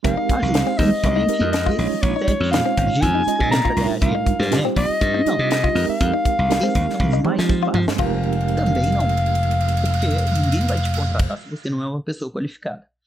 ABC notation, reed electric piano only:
X:1
M:4/4
L:1/8
Q:"Swing 16ths" 1/4=121
K:Fm
V:1 name="Reed electric piano"
[A,CEGB]2 [A,CEGc]3 [A,CEGB]2 [A,DEFd]- | [A,DEFd]2 [A,DEFd]3 [A,DEFe]2 [G,=DEFB]- | [G,=DEFB]2 [G,CEFG]3 [G,DEFG]2 [A,CEGB]- | [A,CEGB]2 [A,CEGB]3 [A,CEGc]3 |
[A,CEGB]8- | [A,CEGB]4- [A,CEGB] z3 |]